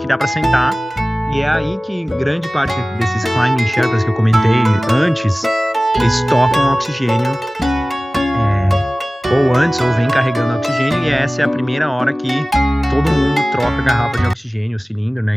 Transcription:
Already playing: nylon-string guitar E4 G#4 B4
0.21 mandolin G#4
0.42 upright bass B1, nylon-string guitar E4 G#4 B4, mandolin A4
0.72 mandolin B4
0.90 mandolin B4
0.96 upright bass A1, nylon-string guitar A3, mandolin A4
1.54 nylon-string guitar A4 B4 C#5
2.08 upright bass E2, nylon-string guitar A4 B4 C#5
2.43 mandolin F#4
2.65 upright bass F#2, nylon-string guitar F#3, mandolin C#4
2.70 mandolin G#4
3.01 mandolin F#4
3.23 nylon-string guitar E4 F#4 A4, mandolin A4
3.58 mandolin G#4
3.73 mandolin G#4
3.78 nylon-string guitar E4 F#4 A4
3.83 mandolin F#4
4.32 upright bass A1, nylon-string guitar A3, mandolin E4 A4
4.65 mandolin B4
4.83 mandolin D5
4.87 nylon-string guitar E4 A4 C#5, mandolin C#5
5.43 nylon-string guitar E4 A4 C#5, mandolin E5
5.75 mandolin A4
5.94 upright bass B1, nylon-string guitar B3, mandolin G#4
6.00 mandolin B4
6.28 mandolin A4
6.51 nylon-string guitar F#4 B4 C#5, mandolin C#5
6.85 mandolin B4
7.07 nylon-string guitar F#4 B4 C#5, mandolin A4
7.19 mandolin A4
7.25 mandolin A4
7.33 mandolin A4
7.42 mandolin A4
7.47 mandolin A4
7.55 mandolin A4
7.60 upright bass C#2, nylon-string guitar C#4, mandolin F#4 B4
7.91 mandolin C#5
8.14 upright bass C#2, nylon-string guitar C#4, mandolin F4 C#5
8.71 nylon-string guitar G#4 C#5 F5, mandolin C#5
9.00 mandolin C#5
9.24 upright bass E2, nylon-string guitar E3, mandolin F#4 D5
9.54 mandolin B4
9.78 nylon-string guitar D4 E4 G#4, mandolin E4 B4
10.09 mandolin C#5
10.35 nylon-string guitar D4 E4 G#4, mandolin D5
10.65 mandolin E5
10.90 upright bass B1, nylon-string guitar B2, mandolin D4 D5
11.44 nylon-string guitar B3 D4 F#4
11.99 nylon-string guitar B3 D4 F#4
12.29 mandolin F#4
12.52 upright bass C#2, nylon-string guitar C#3, mandolin C#4 G#4
12.83 mandolin F#4
13.07 nylon-string guitar A3 C#4 F#4, mandolin A4
13.36 mandolin G#4
13.60 upright bass C#2, mandolin C#4 A4
13.64 nylon-string guitar C#3
13.89 mandolin G#4
14.14 mandolin B3 F#4
14.18 upright bass F#2, nylon-string guitar F#3
14.24 mandolin F#4

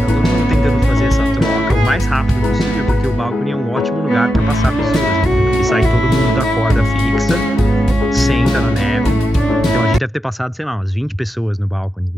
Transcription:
Already playing: upright piano A2 A3 C#4 E4 C#5, cello B3, clean electric guitar C#4 E4 A4
0.07 fingered electric bass A1, upright piano A3 C#4 E4 B4, closed hi-hat
0.22 clean electric guitar A3 C#4 E4 A4, snare
0.38 closed hi-hat
0.50 fingered electric bass A1, upright piano A3 C#4 E4 C#5, clean electric guitar E4 A4, kick, closed hi-hat
0.56 clean electric guitar C#4
0.69 closed hi-hat
0.82 fingered electric bass A1, cello C#4, kick, closed hi-hat
0.95 upright piano A3 C#4 E4 C#5, closed hi-hat
1.10 clean electric guitar C#4 E4 A4, kick, closed hi-hat
1.26 closed hi-hat
1.39 clean electric guitar A3 C#4 E4 A4, upright piano A3 C#4 E4 C#5, cello E4, snare
1.69 fingered electric bass G#1, upright piano G#2 G#3 B3 E4 B4, clean electric guitar G#3 B3 E4 G#4, cello G#4, kick, closed hi-hat
1.85 closed hi-hat
1.99 fingered electric bass G#1, cello B3, closed hi-hat
2.15 closed hi-hat
2.28 clean electric guitar B3 E4 G#4, kick, closed hi-hat
2.42 upright piano G#3 B3 E4 B4, closed hi-hat
2.57 clean electric guitar G#3 B3 E4 G#4, snare
2.74 closed hi-hat
2.87 fingered electric bass G#1, upright piano G#3 B3 E4 B4, clean electric guitar B3 E4 G#4, kick, closed hi-hat
3.04 closed hi-hat
3.31 upright piano G#3 B3 E4 G#4
3.46 clean electric guitar B3 E4 G#4
3.75 clean electric guitar G#3 B3 E4 G#4, upright piano G#3 B3 E4 C#5
4.08 cello B3
4.34 fingered electric bass A1, clean electric guitar A2 A3 C#4 E4 A4, upright piano A2 A3 C#4 E4 C#5, cello A3, kick, crash
4.50 closed hi-hat
4.64 clean electric guitar C#4 E4 A4, cello D4, kick, closed hi-hat, tambourine
4.78 upright piano A3 C#4 E4 C#5
4.93 clean electric guitar A2 A3 C#4 E4 A4, cello E4, snare, closed hi-hat, tambourine
5.23 fingered electric bass B1, upright piano A3 C#4 E4 F#4, cello F#4, kick, closed hi-hat, tambourine
5.51 clean electric guitar A3 C#4 E4 A4, closed hi-hat, tambourine
5.67 upright piano A3 C#4 E4 E5
5.81 fingered electric bass A1, clean electric guitar C#4 E4 A4, cello E4, kick, closed hi-hat, tambourine
6.10 clean electric guitar A2 A3 C#4 E4 A4, upright piano A3 C#4 E4 A4, snare, closed hi-hat, tambourine
6.40 clean electric guitar C#4 A4, cello E4, closed hi-hat, tambourine
6.69 fingered electric bass G#1, upright piano G#2 G#3 C#4 F4 C#5, clean electric guitar G#3 C#4 F4 G#4, cello C#4, kick, closed hi-hat, tambourine
6.85 closed hi-hat
6.99 clean electric guitar C#4 F4 G#4, closed hi-hat, tambourine
7.13 upright piano G#3 C#4 F4 G#4
7.29 clean electric guitar G#3 C#4 F4 G#4, cello C#4, snare, closed hi-hat, tambourine
7.57 fingered electric bass G#1, upright piano G#3 C#4 F4 G#4, kick, closed hi-hat, tambourine
7.61 cello B3
7.88 clean electric guitar G#3 C#4 F4 G#4, cello C#4, kick, closed hi-hat, tambourine
8.00 upright piano G#3 C#4 F4 G#4
8.17 fingered electric bass B1, clean electric guitar C#4 F4 G#4, closed hi-hat, tambourine
8.45 upright piano G#3 C#4 F4 C#5, clean electric guitar G#3 C#4 F4, snare, closed hi-hat, tambourine
8.49 clean electric guitar G#4
8.76 cello B3, clean electric guitar C#4 F4 G#4, snare, closed hi-hat, tambourine
9.04 fingered electric bass A1, upright piano A2 A3 C#4 E4 C#5, clean electric guitar A2 A3 C#4 E4 A4, cello A3, kick, closed hi-hat, tambourine
9.20 closed hi-hat
9.34 clean electric guitar C#4 E4 A4, cello D4, kick, closed hi-hat, tambourine
9.49 upright piano A3 C#4 E4 C#5
9.64 clean electric guitar A2 A3 C#4 E4 A4, cello E4, snare, closed hi-hat, tambourine
9.93 fingered electric bass B1, upright piano A3 C#4 E4 C#5, kick, closed hi-hat, tambourine

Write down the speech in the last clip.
Tá todo mundo tentando fazer essa troca o mais rápido possível, porque o balcone é um ótimo lugar para passar pessoas, entendeu? Porque sai todo mundo da corda fixa, senta na neve então a gente deve ter passado, sei lá, umas 20 pessoas no balcone.